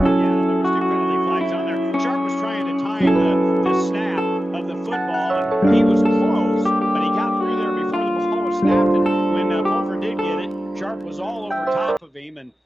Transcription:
Already playing: synth keys C#5 E5
0.00 synth keys F#3 C#4
0.05 synth keys E4 A4 G#5, clean electric guitar A4
0.64 clean electric guitar F#4
0.81 clean electric guitar F#4
1.41 clean electric guitar E4
1.94 clean electric guitar C#4
3.00 synth keys F#3 C#4
3.05 synth keys E4 G#5, clean electric guitar A4
3.09 synth keys A4
3.15 synth keys B4
3.66 clean electric guitar F#4
4.18 clean electric guitar A4
4.92 synth keys F#5 A5
5.14 synth keys F#5
5.30 synth keys C#5 E5
5.51 synth keys A4 C#5
5.62 synth keys G3 D4
5.67 synth keys A4 F5
5.71 synth keys A#3
6.05 clean electric guitar A4
6.65 clean electric guitar G4
6.82 clean electric guitar G4
7.40 clean electric guitar F#4
7.93 clean electric guitar F4
8.62 synth keys G3 D4
8.67 synth keys F4 A4
8.71 synth keys C5
9.06 clean electric guitar A4
9.65 clean electric guitar G4
10.19 clean electric guitar A4
11.51 synth keys E5 G5
11.67 synth keys C5 E5
11.88 synth keys A#4 D5

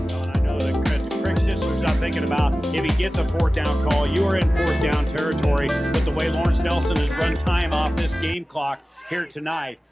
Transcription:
Already playing: analog synth bass F2
0.09 ambient pad F3 G3 E4 A4, open hi-hat, cabasa
0.24 closed hi-hat, cabasa
0.35 analog synth bass F2, tonewheel organ G3 A3 C4 E4, synth arpeggio sound C4, kick, closed hi-hat, cabasa
0.49 synth arpeggio sound F4
0.60 synth arpeggio sound C4, open hi-hat, cabasa
0.74 analog synth bass C2, synth arpeggio sound G4, closed hi-hat, cabasa
0.85 kick, snare, closed hi-hat, cabasa
1.00 synth arpeggio sound C4, closed hi-hat
1.10 tonewheel organ G3 A3 C4 E4, synth arpeggio sound G4, snare, open hi-hat, cabasa
1.25 analog synth bass F2, closed hi-hat, cabasa
1.36 tonewheel organ G3 A3 C4 E4, synth arpeggio sound C4, kick, closed hi-hat, cabasa
1.51 closed hi-hat
1.61 analog synth bass C2, synth arpeggio sound C5, open hi-hat, cabasa
1.76 cabasa
1.87 synth arpeggio sound C4, kick, snare, closed hi-hat, cabasa
2.02 analog synth bass F2
2.13 ambient pad G4, open hi-hat, cabasa
2.27 closed hi-hat, cabasa
2.38 analog synth bass F2, tonewheel organ G3 A3 C4 E4, synth arpeggio sound C4, kick, closed hi-hat, cabasa
2.52 synth arpeggio sound F4
2.63 synth arpeggio sound C4, open hi-hat, cabasa
2.78 analog synth bass C2, synth arpeggio sound G4, closed hi-hat, cabasa
2.89 kick, snare, closed hi-hat, cabasa
3.03 synth arpeggio sound C4, closed hi-hat
3.14 tonewheel organ G3 A3 C4 E4, synth arpeggio sound G4, kick, open hi-hat, cabasa
3.28 analog synth bass F2, closed hi-hat, cabasa
3.40 synth arpeggio sound C4, kick, closed hi-hat, cabasa
3.54 closed hi-hat
3.65 analog synth bass C2, tonewheel organ G3 A3 C4 E4, synth arpeggio sound C5, open hi-hat, cabasa
3.79 cabasa
3.91 synth arpeggio sound C4, kick, snare, closed hi-hat, cabasa
4.05 analog synth bass F2, closed hi-hat
4.16 open hi-hat, cabasa
4.30 closed hi-hat, cabasa
4.41 analog synth bass D2, tonewheel organ F3 A3 C4 E4, ambient pad F3 A3 D4 C5, synth arpeggio sound C4, kick, closed hi-hat, cabasa
4.56 synth arpeggio sound F4, muted trumpet A4
4.66 synth arpeggio sound C4, open hi-hat, cabasa
4.81 analog synth bass A1, synth arpeggio sound A4, closed hi-hat, cabasa
4.92 synth arpeggio sound A4, kick, snare, closed hi-hat, cabasa
5.07 synth arpeggio sound C4, closed hi-hat
5.17 tonewheel organ F3 A3 C4 E4, synth arpeggio sound A4, snare, open hi-hat, cabasa
5.32 analog synth bass D2, closed hi-hat, cabasa
5.43 tonewheel organ F3 A3 C4 E4, synth arpeggio sound C4, kick, closed hi-hat, cabasa
5.58 closed hi-hat
5.69 analog synth bass C2, muted trumpet G4, synth arpeggio sound D5, open hi-hat, cabasa
5.83 muted trumpet G4, cabasa
5.94 synth arpeggio sound C4, kick, snare, closed hi-hat, cabasa
6.08 analog synth bass D2
6.20 open hi-hat, cabasa
6.34 closed hi-hat, cabasa
6.45 analog synth bass D2, tonewheel organ F3 A3 C4 E4, synth arpeggio sound C4, kick, closed hi-hat, cabasa
6.59 synth arpeggio sound F4
6.70 synth arpeggio sound C4, open hi-hat, cabasa
6.85 analog synth bass A1, synth arpeggio sound A4, closed hi-hat, cabasa
6.96 synth arpeggio sound A4, kick, snare, closed hi-hat, cabasa
7.10 synth arpeggio sound C4, muted trumpet D4, closed hi-hat
7.21 tonewheel organ F3 A3 C4 E4, synth arpeggio sound A4, kick, open hi-hat, cabasa
7.36 analog synth bass D2, closed hi-hat, cabasa
7.47 synth arpeggio sound C4, kick, closed hi-hat, cabasa
7.61 closed hi-hat
7.72 analog synth bass C2, tonewheel organ F3 A3 C4 E4, synth arpeggio sound D5, open hi-hat, cabasa
7.86 cabasa
7.97 synth arpeggio sound C4, kick, snare, closed hi-hat, cabasa
8.12 analog synth bass F2, muted trumpet G4
8.23 ambient pad G3 E4 A4, open hi-hat, cabasa

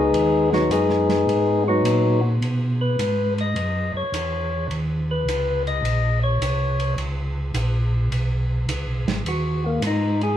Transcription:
Already playing: tonewheel organ C#2 G#3 B3 D#4 G#4
0.13 tonewheel organ D#2, ride
0.53 tonewheel organ F#3 B3 D#4 F#4, snare
0.70 tonewheel organ F#2 G#3 B3 D#4 G#4, hi-hat pedal, ride
0.89 snare
1.09 snare, ride
1.27 tonewheel organ G#2, ride
1.68 tonewheel organ F#3 B3 D#4 F#4
1.83 tonewheel organ A#2, hi-hat pedal, ride
2.40 tonewheel organ B2, ride
2.81 tonewheel organ B4
2.99 tonewheel organ G#2, hi-hat pedal, ride
3.38 tonewheel organ D#5, ride
3.55 tonewheel organ F#2, ride
3.94 tonewheel organ F#2 C#5
4.12 tonewheel organ E2, hi-hat pedal, ride
4.69 tonewheel organ D#2, ride
5.11 tonewheel organ B4
5.25 tonewheel organ C#2, hi-hat pedal, ride
5.67 tonewheel organ D#5, ride
5.83 tonewheel organ A#1, ride
6.24 tonewheel organ C#5
6.39 tonewheel organ C2, hi-hat pedal, ride
6.80 ride
6.96 tonewheel organ C#2, ride
7.54 tonewheel organ A#1, hi-hat pedal, ride
8.10 tonewheel organ B1, ride
8.67 tonewheel organ C#2, hi-hat pedal, ride
8.86 tonewheel organ B1
9.05 tonewheel organ G#1, snare, ride
9.25 tonewheel organ D#2 F#4, ride
9.66 tonewheel organ A#3
9.81 tonewheel organ G#2, hi-hat pedal, ride
9.87 tonewheel organ D#4
10.21 tonewheel organ G#4, ride

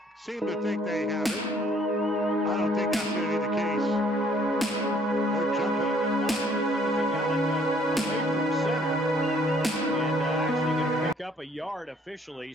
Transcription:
0.42 supersaw synth G#3 D#4 B4
1.25 snare
2.93 snare
3.77 supersaw synth C#4
4.61 snare
6.29 snare
7.13 supersaw synth D#3
7.97 snare
9.65 snare
10.49 supersaw synth B3, riser

